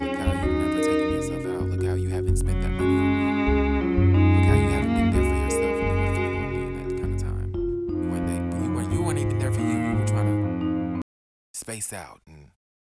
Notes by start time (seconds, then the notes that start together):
Already playing: C#4 G#4
0.26 F2
0.43 D#2 D#4 F#4
0.77 A#4
1.10 F1
1.45 F#4
1.60 F#1
1.78 F#4
2.12 F#4
2.28 F1
2.46 F#3
2.79 F#1 G#3 C#4 F#4
3.47 C#2 G#4
3.81 F#3 F4
3.97 F#2
4.14 G#3 D#4
4.48 C#2 G#4
4.81 A#3
4.98 F#2
5.14 C#2 G#3 F#4
5.48 A#4
5.82 F#1
6.16 F#4
6.34 F1
6.51 F#4
6.86 F#4
7.03 F#1
7.54 F1 F4
7.88 F2 D#4
8.22 F2
8.57 F#2 D#4
8.90 F1 G#2 F4
9.24 D#2
9.59 A#2 D#4
9.92 G#1 G#2
10.27 D#4
10.44 F2
10.61 D#4
10.95 F#2 C4